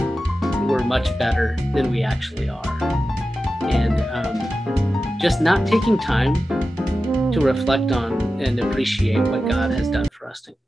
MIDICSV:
0, 0, Header, 1, 6, 480
1, 0, Start_track
1, 0, Key_signature, -4, "minor"
1, 0, Tempo, 264550
1, 470, Time_signature, 4, 2, 24, 8
1, 18289, End_track
2, 0, Start_track
2, 0, Title_t, "Grand piano"
2, 0, Program_c, 0, 0
2, 0, Note_on_c, 0, 52, 60
2, 0, Note_on_c, 0, 58, 59
2, 0, Note_on_c, 0, 60, 55
2, 3, Note_on_c, 0, 67, 69
2, 28, Note_on_c, 0, 82, 80
2, 250, Note_off_c, 0, 58, 0
2, 251, Note_off_c, 0, 52, 0
2, 254, Note_off_c, 0, 60, 0
2, 260, Note_off_c, 0, 67, 0
2, 294, Note_off_c, 0, 82, 0
2, 313, Note_on_c, 0, 85, 105
2, 480, Note_off_c, 0, 85, 0
2, 521, Note_on_c, 0, 84, 80
2, 763, Note_on_c, 0, 60, 64
2, 764, Note_on_c, 0, 51, 68
2, 767, Note_on_c, 0, 56, 66
2, 768, Note_on_c, 0, 85, 106
2, 769, Note_on_c, 0, 65, 77
2, 781, Note_off_c, 0, 84, 0
2, 947, Note_off_c, 0, 85, 0
2, 977, Note_on_c, 0, 82, 91
2, 1249, Note_off_c, 0, 82, 0
2, 1254, Note_on_c, 0, 81, 100
2, 1395, Note_off_c, 0, 51, 0
2, 1395, Note_off_c, 0, 60, 0
2, 1396, Note_off_c, 0, 56, 0
2, 1397, Note_off_c, 0, 65, 0
2, 1431, Note_off_c, 0, 81, 0
2, 1460, Note_on_c, 0, 80, 84
2, 1722, Note_on_c, 0, 72, 70
2, 1731, Note_off_c, 0, 80, 0
2, 1905, Note_off_c, 0, 72, 0
2, 1915, Note_on_c, 0, 75, 75
2, 2187, Note_on_c, 0, 79, 95
2, 2199, Note_off_c, 0, 75, 0
2, 2378, Note_off_c, 0, 79, 0
2, 2411, Note_on_c, 0, 78, 79
2, 3148, Note_on_c, 0, 56, 62
2, 3155, Note_on_c, 0, 60, 63
2, 3155, Note_on_c, 0, 66, 78
2, 3159, Note_on_c, 0, 51, 69
2, 3327, Note_off_c, 0, 56, 0
2, 3331, Note_off_c, 0, 60, 0
2, 3331, Note_off_c, 0, 66, 0
2, 3333, Note_off_c, 0, 51, 0
2, 3773, Note_off_c, 0, 78, 0
2, 4848, Note_on_c, 0, 84, 80
2, 5095, Note_on_c, 0, 58, 74
2, 5096, Note_on_c, 0, 51, 81
2, 5101, Note_on_c, 0, 61, 75
2, 5105, Note_on_c, 0, 65, 89
2, 5109, Note_off_c, 0, 84, 0
2, 5114, Note_on_c, 0, 81, 94
2, 5262, Note_off_c, 0, 58, 0
2, 5263, Note_off_c, 0, 51, 0
2, 5265, Note_off_c, 0, 61, 0
2, 5268, Note_off_c, 0, 65, 0
2, 5285, Note_off_c, 0, 81, 0
2, 5318, Note_on_c, 0, 82, 95
2, 5584, Note_off_c, 0, 82, 0
2, 5614, Note_on_c, 0, 81, 90
2, 5776, Note_off_c, 0, 81, 0
2, 5823, Note_on_c, 0, 80, 84
2, 6077, Note_off_c, 0, 80, 0
2, 6097, Note_on_c, 0, 79, 86
2, 6258, Note_off_c, 0, 79, 0
2, 6290, Note_on_c, 0, 81, 96
2, 6540, Note_on_c, 0, 51, 64
2, 6544, Note_on_c, 0, 60, 65
2, 6546, Note_on_c, 0, 57, 59
2, 6551, Note_off_c, 0, 81, 0
2, 6555, Note_on_c, 0, 65, 72
2, 6604, Note_on_c, 0, 79, 100
2, 6752, Note_off_c, 0, 79, 0
2, 6794, Note_on_c, 0, 77, 82
2, 7043, Note_off_c, 0, 77, 0
2, 7081, Note_on_c, 0, 76, 86
2, 7167, Note_off_c, 0, 51, 0
2, 7169, Note_off_c, 0, 60, 0
2, 7170, Note_off_c, 0, 57, 0
2, 7174, Note_off_c, 0, 65, 0
2, 7230, Note_off_c, 0, 76, 0
2, 7270, Note_on_c, 0, 75, 75
2, 7521, Note_off_c, 0, 75, 0
2, 7537, Note_on_c, 0, 76, 88
2, 7698, Note_off_c, 0, 76, 0
2, 7722, Note_on_c, 0, 77, 78
2, 7980, Note_on_c, 0, 79, 82
2, 7987, Note_off_c, 0, 77, 0
2, 8159, Note_off_c, 0, 79, 0
2, 8195, Note_on_c, 0, 80, 95
2, 8360, Note_off_c, 0, 80, 0
2, 8454, Note_on_c, 0, 49, 69
2, 8455, Note_on_c, 0, 58, 67
2, 8464, Note_on_c, 0, 60, 68
2, 8466, Note_on_c, 0, 68, 81
2, 8970, Note_on_c, 0, 82, 94
2, 9084, Note_off_c, 0, 49, 0
2, 9084, Note_off_c, 0, 58, 0
2, 9089, Note_off_c, 0, 60, 0
2, 9089, Note_off_c, 0, 68, 0
2, 9134, Note_off_c, 0, 82, 0
2, 9173, Note_on_c, 0, 80, 83
2, 9432, Note_off_c, 0, 80, 0
2, 9447, Note_on_c, 0, 79, 89
2, 9612, Note_off_c, 0, 79, 0
2, 9650, Note_on_c, 0, 77, 71
2, 9897, Note_on_c, 0, 80, 84
2, 9910, Note_off_c, 0, 77, 0
2, 10054, Note_on_c, 0, 53, 69
2, 10066, Note_on_c, 0, 58, 59
2, 10072, Note_on_c, 0, 62, 61
2, 10076, Note_off_c, 0, 80, 0
2, 10076, Note_on_c, 0, 67, 69
2, 10330, Note_off_c, 0, 53, 0
2, 10336, Note_off_c, 0, 58, 0
2, 10339, Note_off_c, 0, 62, 0
2, 10342, Note_off_c, 0, 67, 0
2, 10373, Note_on_c, 0, 84, 119
2, 10554, Note_off_c, 0, 84, 0
2, 10597, Note_on_c, 0, 82, 97
2, 10863, Note_off_c, 0, 82, 0
2, 10870, Note_on_c, 0, 81, 92
2, 11043, Note_off_c, 0, 81, 0
2, 11101, Note_on_c, 0, 79, 73
2, 11355, Note_off_c, 0, 79, 0
2, 11364, Note_on_c, 0, 82, 94
2, 11466, Note_off_c, 0, 82, 0
2, 11786, Note_on_c, 0, 51, 75
2, 11795, Note_on_c, 0, 56, 81
2, 11799, Note_on_c, 0, 65, 91
2, 11805, Note_on_c, 0, 60, 80
2, 11967, Note_off_c, 0, 51, 0
2, 11971, Note_off_c, 0, 56, 0
2, 11974, Note_off_c, 0, 65, 0
2, 11976, Note_off_c, 0, 60, 0
2, 12295, Note_on_c, 0, 53, 67
2, 12299, Note_on_c, 0, 60, 51
2, 12308, Note_on_c, 0, 56, 56
2, 12309, Note_on_c, 0, 68, 62
2, 12310, Note_on_c, 0, 63, 53
2, 12922, Note_off_c, 0, 53, 0
2, 12924, Note_off_c, 0, 60, 0
2, 12929, Note_off_c, 0, 56, 0
2, 12929, Note_off_c, 0, 63, 0
2, 12929, Note_off_c, 0, 68, 0
2, 14685, Note_on_c, 0, 55, 66
2, 14686, Note_on_c, 0, 59, 62
2, 14700, Note_on_c, 0, 61, 61
2, 14702, Note_on_c, 0, 69, 73
2, 14706, Note_on_c, 0, 66, 60
2, 15315, Note_off_c, 0, 55, 0
2, 15316, Note_off_c, 0, 59, 0
2, 15323, Note_off_c, 0, 61, 0
2, 15324, Note_off_c, 0, 69, 0
2, 15326, Note_off_c, 0, 66, 0
2, 15625, Note_on_c, 0, 60, 78
2, 15628, Note_on_c, 0, 56, 86
2, 15629, Note_on_c, 0, 63, 69
2, 15629, Note_on_c, 0, 72, 97
2, 15630, Note_on_c, 0, 67, 71
2, 15804, Note_off_c, 0, 60, 0
2, 15805, Note_off_c, 0, 56, 0
2, 15806, Note_off_c, 0, 63, 0
2, 15806, Note_off_c, 0, 72, 0
2, 15807, Note_off_c, 0, 67, 0
2, 16591, Note_on_c, 0, 56, 72
2, 16601, Note_on_c, 0, 60, 67
2, 16601, Note_on_c, 0, 63, 74
2, 16612, Note_on_c, 0, 67, 72
2, 16616, Note_on_c, 0, 70, 85
2, 17225, Note_off_c, 0, 56, 0
2, 17230, Note_off_c, 0, 63, 0
2, 17231, Note_off_c, 0, 60, 0
2, 17236, Note_off_c, 0, 67, 0
2, 17238, Note_off_c, 0, 70, 0
2, 18289, End_track
3, 0, Start_track
3, 0, Title_t, "Trombone"
3, 0, Program_c, 1, 57
3, 12520, Note_on_c, 1, 56, 78
3, 12790, Note_on_c, 1, 60, 99
3, 12817, Note_off_c, 1, 56, 0
3, 13265, Note_on_c, 1, 58, 85
3, 13292, Note_off_c, 1, 60, 0
3, 13466, Note_on_c, 1, 60, 82
3, 13493, Note_off_c, 1, 58, 0
3, 13907, Note_on_c, 1, 61, 83
3, 13934, Note_off_c, 1, 60, 0
3, 14391, Note_off_c, 1, 61, 0
3, 16327, Note_on_c, 1, 56, 63
3, 16592, Note_off_c, 1, 56, 0
3, 16607, Note_on_c, 1, 60, 104
3, 17051, Note_off_c, 1, 60, 0
3, 17100, Note_on_c, 1, 58, 93
3, 17308, Note_on_c, 1, 60, 82
3, 17335, Note_off_c, 1, 58, 0
3, 17767, Note_on_c, 1, 62, 87
3, 17795, Note_off_c, 1, 60, 0
3, 18236, Note_off_c, 1, 62, 0
3, 18289, End_track
4, 0, Start_track
4, 0, Title_t, "Upright bass"
4, 0, Program_c, 2, 32
4, 0, Note_on_c, 2, 40, 84
4, 442, Note_off_c, 2, 40, 0
4, 451, Note_on_c, 2, 41, 75
4, 927, Note_off_c, 2, 41, 0
4, 950, Note_on_c, 2, 44, 97
4, 1407, Note_off_c, 2, 44, 0
4, 1418, Note_on_c, 2, 43, 78
4, 1892, Note_off_c, 2, 43, 0
4, 1911, Note_on_c, 2, 41, 93
4, 2366, Note_off_c, 2, 41, 0
4, 2377, Note_on_c, 2, 39, 87
4, 2846, Note_off_c, 2, 39, 0
4, 2857, Note_on_c, 2, 37, 105
4, 3333, Note_off_c, 2, 37, 0
4, 3341, Note_on_c, 2, 36, 76
4, 3811, Note_off_c, 2, 36, 0
4, 3822, Note_on_c, 2, 39, 79
4, 4287, Note_off_c, 2, 39, 0
4, 4298, Note_on_c, 2, 37, 76
4, 4580, Note_off_c, 2, 37, 0
4, 4796, Note_on_c, 2, 39, 95
4, 5264, Note_off_c, 2, 39, 0
4, 5272, Note_on_c, 2, 36, 84
4, 5426, Note_off_c, 2, 36, 0
4, 5426, Note_on_c, 2, 34, 50
4, 5585, Note_off_c, 2, 34, 0
4, 5596, Note_on_c, 2, 32, 67
4, 5741, Note_off_c, 2, 32, 0
4, 5752, Note_on_c, 2, 34, 85
4, 6222, Note_off_c, 2, 34, 0
4, 6247, Note_on_c, 2, 41, 82
4, 6710, Note_off_c, 2, 41, 0
4, 6723, Note_on_c, 2, 37, 101
4, 7188, Note_off_c, 2, 37, 0
4, 7199, Note_on_c, 2, 39, 77
4, 7666, Note_off_c, 2, 39, 0
4, 7688, Note_on_c, 2, 41, 89
4, 8150, Note_off_c, 2, 41, 0
4, 8164, Note_on_c, 2, 46, 74
4, 8628, Note_off_c, 2, 46, 0
4, 8641, Note_on_c, 2, 43, 97
4, 9106, Note_off_c, 2, 43, 0
4, 9120, Note_on_c, 2, 44, 88
4, 9586, Note_off_c, 2, 44, 0
4, 9601, Note_on_c, 2, 46, 98
4, 10066, Note_off_c, 2, 46, 0
4, 10074, Note_on_c, 2, 43, 84
4, 10537, Note_off_c, 2, 43, 0
4, 10548, Note_on_c, 2, 38, 98
4, 11019, Note_off_c, 2, 38, 0
4, 11038, Note_on_c, 2, 36, 84
4, 11504, Note_off_c, 2, 36, 0
4, 11513, Note_on_c, 2, 40, 86
4, 11981, Note_off_c, 2, 40, 0
4, 11996, Note_on_c, 2, 41, 74
4, 12451, Note_off_c, 2, 41, 0
4, 12462, Note_on_c, 2, 39, 91
4, 12935, Note_off_c, 2, 39, 0
4, 12960, Note_on_c, 2, 36, 78
4, 13418, Note_off_c, 2, 36, 0
4, 13429, Note_on_c, 2, 43, 78
4, 13898, Note_off_c, 2, 43, 0
4, 13920, Note_on_c, 2, 45, 81
4, 14376, Note_off_c, 2, 45, 0
4, 14386, Note_on_c, 2, 40, 94
4, 14856, Note_off_c, 2, 40, 0
4, 14866, Note_on_c, 2, 43, 82
4, 15336, Note_off_c, 2, 43, 0
4, 15347, Note_on_c, 2, 45, 88
4, 15622, Note_off_c, 2, 45, 0
4, 15819, Note_on_c, 2, 44, 87
4, 16291, Note_off_c, 2, 44, 0
4, 16309, Note_on_c, 2, 43, 101
4, 16775, Note_off_c, 2, 43, 0
4, 16791, Note_on_c, 2, 41, 84
4, 17241, Note_off_c, 2, 41, 0
4, 17252, Note_on_c, 2, 39, 94
4, 17725, Note_off_c, 2, 39, 0
4, 17733, Note_on_c, 2, 38, 89
4, 18204, Note_off_c, 2, 38, 0
4, 18212, Note_on_c, 2, 36, 101
4, 18289, Note_off_c, 2, 36, 0
4, 18289, End_track
5, 0, Start_track
5, 0, Title_t, "Muted upright bass strokes"
5, 4612, Note_on_c, 9, 29, 40
5, 4793, Note_off_c, 9, 29, 0
5, 15641, Note_on_c, 9, 29, 40
5, 15822, Note_off_c, 9, 29, 0
5, 18289, End_track
6, 0, Start_track
6, 0, Title_t, "Drums"
6, 452, Note_on_c, 9, 51, 58
6, 633, Note_off_c, 9, 51, 0
6, 759, Note_on_c, 9, 38, 43
6, 940, Note_off_c, 9, 38, 0
6, 949, Note_on_c, 9, 44, 67
6, 949, Note_on_c, 9, 51, 68
6, 1131, Note_off_c, 9, 44, 0
6, 1131, Note_off_c, 9, 51, 0
6, 1428, Note_on_c, 9, 51, 58
6, 1610, Note_off_c, 9, 51, 0
6, 1724, Note_on_c, 9, 36, 65
6, 1903, Note_on_c, 9, 44, 56
6, 1903, Note_on_c, 9, 51, 62
6, 1905, Note_off_c, 9, 36, 0
6, 2084, Note_off_c, 9, 44, 0
6, 2084, Note_off_c, 9, 51, 0
6, 2211, Note_on_c, 9, 51, 50
6, 2384, Note_off_c, 9, 51, 0
6, 2384, Note_on_c, 9, 51, 61
6, 2565, Note_off_c, 9, 51, 0
6, 2864, Note_on_c, 9, 44, 53
6, 2864, Note_on_c, 9, 51, 68
6, 3045, Note_off_c, 9, 44, 0
6, 3045, Note_off_c, 9, 51, 0
6, 3340, Note_on_c, 9, 51, 50
6, 3522, Note_off_c, 9, 51, 0
6, 3818, Note_on_c, 9, 44, 47
6, 3818, Note_on_c, 9, 51, 73
6, 3999, Note_off_c, 9, 44, 0
6, 3999, Note_off_c, 9, 51, 0
6, 4296, Note_on_c, 9, 51, 61
6, 4478, Note_off_c, 9, 51, 0
6, 4784, Note_on_c, 9, 44, 71
6, 4784, Note_on_c, 9, 51, 72
6, 4965, Note_off_c, 9, 44, 0
6, 4965, Note_off_c, 9, 51, 0
6, 5073, Note_on_c, 9, 51, 49
6, 5255, Note_off_c, 9, 51, 0
6, 5260, Note_on_c, 9, 51, 57
6, 5442, Note_off_c, 9, 51, 0
6, 5748, Note_on_c, 9, 44, 58
6, 5748, Note_on_c, 9, 51, 60
6, 5929, Note_off_c, 9, 44, 0
6, 5929, Note_off_c, 9, 51, 0
6, 6054, Note_on_c, 9, 51, 50
6, 6236, Note_off_c, 9, 51, 0
6, 6239, Note_on_c, 9, 51, 53
6, 6420, Note_off_c, 9, 51, 0
6, 6540, Note_on_c, 9, 51, 44
6, 6722, Note_off_c, 9, 51, 0
6, 6735, Note_on_c, 9, 44, 69
6, 6735, Note_on_c, 9, 51, 74
6, 6917, Note_off_c, 9, 44, 0
6, 6917, Note_off_c, 9, 51, 0
6, 7222, Note_on_c, 9, 51, 64
6, 7403, Note_off_c, 9, 51, 0
6, 7693, Note_on_c, 9, 44, 48
6, 7693, Note_on_c, 9, 51, 60
6, 7869, Note_on_c, 9, 38, 29
6, 7875, Note_off_c, 9, 44, 0
6, 7875, Note_off_c, 9, 51, 0
6, 7988, Note_on_c, 9, 51, 49
6, 8025, Note_off_c, 9, 38, 0
6, 8025, Note_on_c, 9, 38, 47
6, 8169, Note_off_c, 9, 51, 0
6, 8171, Note_on_c, 9, 51, 65
6, 8206, Note_off_c, 9, 38, 0
6, 8352, Note_off_c, 9, 51, 0
6, 8646, Note_on_c, 9, 44, 59
6, 8646, Note_on_c, 9, 51, 71
6, 8827, Note_off_c, 9, 44, 0
6, 8827, Note_off_c, 9, 51, 0
6, 9126, Note_on_c, 9, 51, 60
6, 9308, Note_off_c, 9, 51, 0
6, 9608, Note_on_c, 9, 44, 62
6, 9608, Note_on_c, 9, 51, 60
6, 9790, Note_off_c, 9, 44, 0
6, 9790, Note_off_c, 9, 51, 0
6, 9890, Note_on_c, 9, 51, 50
6, 10072, Note_off_c, 9, 51, 0
6, 10084, Note_on_c, 9, 51, 58
6, 10244, Note_on_c, 9, 38, 33
6, 10266, Note_off_c, 9, 51, 0
6, 10408, Note_off_c, 9, 38, 0
6, 10408, Note_on_c, 9, 38, 42
6, 10556, Note_on_c, 9, 44, 62
6, 10556, Note_on_c, 9, 51, 67
6, 10590, Note_off_c, 9, 38, 0
6, 10738, Note_off_c, 9, 44, 0
6, 10738, Note_off_c, 9, 51, 0
6, 11029, Note_on_c, 9, 51, 51
6, 11211, Note_off_c, 9, 51, 0
6, 11519, Note_on_c, 9, 44, 49
6, 11519, Note_on_c, 9, 51, 72
6, 11701, Note_off_c, 9, 44, 0
6, 11701, Note_off_c, 9, 51, 0
6, 11998, Note_on_c, 9, 51, 62
6, 12180, Note_off_c, 9, 51, 0
6, 12282, Note_on_c, 9, 51, 45
6, 12459, Note_off_c, 9, 51, 0
6, 12459, Note_on_c, 9, 44, 58
6, 12459, Note_on_c, 9, 51, 69
6, 12640, Note_off_c, 9, 44, 0
6, 12640, Note_off_c, 9, 51, 0
6, 12768, Note_on_c, 9, 51, 45
6, 12949, Note_off_c, 9, 51, 0
6, 12954, Note_on_c, 9, 51, 56
6, 13136, Note_off_c, 9, 51, 0
6, 13434, Note_on_c, 9, 44, 49
6, 13434, Note_on_c, 9, 51, 63
6, 13615, Note_off_c, 9, 44, 0
6, 13615, Note_off_c, 9, 51, 0
6, 13723, Note_on_c, 9, 51, 49
6, 13904, Note_off_c, 9, 51, 0
6, 13909, Note_on_c, 9, 51, 61
6, 14090, Note_off_c, 9, 51, 0
6, 14381, Note_on_c, 9, 44, 53
6, 14381, Note_on_c, 9, 51, 74
6, 14563, Note_off_c, 9, 44, 0
6, 14563, Note_off_c, 9, 51, 0
6, 14875, Note_on_c, 9, 51, 56
6, 15057, Note_off_c, 9, 51, 0
6, 15341, Note_on_c, 9, 44, 55
6, 15341, Note_on_c, 9, 51, 67
6, 15522, Note_off_c, 9, 44, 0
6, 15522, Note_off_c, 9, 51, 0
6, 15629, Note_on_c, 9, 51, 47
6, 15811, Note_off_c, 9, 51, 0
6, 15829, Note_on_c, 9, 51, 59
6, 16011, Note_off_c, 9, 51, 0
6, 16303, Note_on_c, 9, 44, 64
6, 16303, Note_on_c, 9, 51, 71
6, 16485, Note_off_c, 9, 44, 0
6, 16485, Note_off_c, 9, 51, 0
6, 16788, Note_on_c, 9, 51, 68
6, 16969, Note_off_c, 9, 51, 0
6, 17264, Note_on_c, 9, 44, 56
6, 17264, Note_on_c, 9, 51, 63
6, 17438, Note_on_c, 9, 38, 28
6, 17445, Note_off_c, 9, 44, 0
6, 17445, Note_off_c, 9, 51, 0
6, 17605, Note_off_c, 9, 38, 0
6, 17605, Note_on_c, 9, 38, 51
6, 17742, Note_on_c, 9, 51, 60
6, 17787, Note_off_c, 9, 38, 0
6, 17923, Note_off_c, 9, 51, 0
6, 18043, Note_on_c, 9, 36, 57
6, 18221, Note_on_c, 9, 44, 59
6, 18221, Note_on_c, 9, 51, 76
6, 18224, Note_off_c, 9, 36, 0
6, 18289, Note_off_c, 9, 44, 0
6, 18289, Note_off_c, 9, 51, 0
6, 18289, End_track
0, 0, End_of_file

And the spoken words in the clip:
we're much better than we actually are, and um, just not taking time to reflect on and appreciate what God has done for us